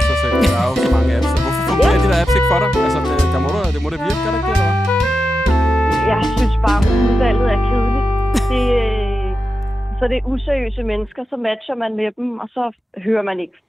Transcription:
Already playing: trumpet D5
0.01 upright bass D2, kick, ride
0.31 grand piano C4 E4 F#4 B4
0.46 upright bass F#2, kick, hi-hat pedal, ride
0.76 grand piano C4 E4 F#4 B4, muted upright bass stroke, ride
0.91 upright bass D2, kick
1.21 trumpet D4, snare
1.36 upright bass C2, trumpet E4, kick, ride
1.67 trumpet G4, snare
1.82 upright bass B1, grand piano D4 E4 G4 B4, kick, hi-hat pedal, ride
1.98 snare
2.12 snare, ride
2.28 upright bass C2, trumpet B4, kick
2.73 upright bass D2, grand piano C4 E4 F#4 A4, trumpet A4, kick, ride
3.04 trumpet F#4, snare
3.19 upright bass E2, kick, hi-hat pedal, ride
3.48 ride
3.64 upright bass D2, kick, ride
3.95 trumpet D4, muted upright bass stroke
4.10 upright bass C2, trumpet E4, kick, ride
4.42 trumpet G4
4.55 upright bass G2, kick, hi-hat pedal, ride
4.84 trumpet B4, ride
5.00 upright bass E2, trumpet C5, kick, ride
5.46 upright bass D2, grand piano A3 C4 E4 F#4, trumpet A4, kick, ride
5.91 upright bass C2, snare, hi-hat pedal
6.06 upright bass A1
6.21 upright bass F#1, snare
6.36 upright bass A1, snare, hi-hat pedal
6.67 snare
6.77 grand piano G2 G3
6.82 upright bass G1, grand piano A3, trumpet G4, kick, crash
6.87 grand piano B3 F4
7.12 cymbal swell

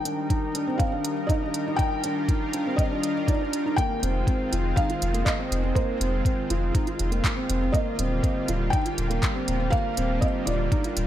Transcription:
Already playing: analog synth pad D#3 G3 D#4 A#4, felt piano G5
0.05 felt piano D4, closed hi-hat
0.30 felt piano D#4, kick, closed hi-hat
0.55 felt piano D4, closed hi-hat
0.67 felt piano C4
0.78 felt piano F5, kick, closed hi-hat
0.92 felt piano D4
1.05 closed hi-hat
1.27 felt piano D#4 D#5, kick, closed hi-hat
1.42 felt piano D4
1.54 closed hi-hat
1.67 felt piano D#4
1.76 felt piano D#4 G5, analog synth pad F4, kick, closed hi-hat
2.04 felt piano D4, closed hi-hat
2.28 felt piano D#4, kick, closed hi-hat
2.53 felt piano D4, closed hi-hat
2.66 felt piano C4
2.76 felt piano D#5, kick, closed hi-hat
2.91 felt piano D4
3.03 closed hi-hat
3.26 felt piano D#4 D5, kick, closed hi-hat
3.41 felt piano D4
3.53 closed hi-hat
3.66 felt piano D#4
3.76 analog synth pad D#3 G#3 C4 F4, felt piano A#3 G5, kick, closed hi-hat
4.03 sub bass F1, felt piano C4, closed hi-hat
4.27 felt piano C4, kick, closed hi-hat
4.52 sub bass F1, felt piano F4, closed hi-hat
4.76 felt piano D#4 F5, kick, closed hi-hat
4.89 felt piano F4, closed hi-hat
5.02 sub bass F1, closed hi-hat
5.14 felt piano A#3, closed hi-hat
5.25 felt piano D#5, kick, clap, closed hi-hat
5.39 felt piano C4
5.51 sub bass F1, closed hi-hat
5.64 felt piano C4
5.75 felt piano A#3 C5, analog synth pad F4, kick, closed hi-hat
6.00 sub bass F1, felt piano C4, closed hi-hat
6.25 felt piano C4, kick, closed hi-hat
6.50 sub bass F1, felt piano F4, closed hi-hat
6.75 felt piano D#4, kick, closed hi-hat
6.87 felt piano F4, closed hi-hat
6.99 sub bass F1, closed hi-hat
7.12 felt piano A#3, closed hi-hat
7.24 kick, clap, closed hi-hat
7.36 felt piano C4
7.49 sub bass F1, closed hi-hat
7.62 felt piano C4
7.72 analog synth pad D3 G3 A#3, felt piano A#3 D#5, kick, closed hi-hat
7.99 sub bass D#1, felt piano C4, closed hi-hat
8.23 felt piano C4, kick, closed hi-hat
8.48 sub bass D#1, felt piano F4, closed hi-hat
8.70 felt piano D#4 G5, kick, closed hi-hat
8.86 felt piano F4, closed hi-hat
8.98 sub bass D#1, closed hi-hat
9.10 felt piano A#3, closed hi-hat
9.23 kick, clap, closed hi-hat
9.35 felt piano C4
9.48 sub bass D#1, closed hi-hat
9.60 felt piano C4
9.70 felt piano A#3 F5, kick, closed hi-hat
9.97 sub bass D#1, felt piano C4, closed hi-hat
10.21 felt piano C4 D#5, kick, closed hi-hat
10.45 sub bass D#1, felt piano F4 D5, closed hi-hat
10.72 felt piano D#4, kick, closed hi-hat
10.84 felt piano F4, closed hi-hat
10.97 sub bass D#1, closed hi-hat

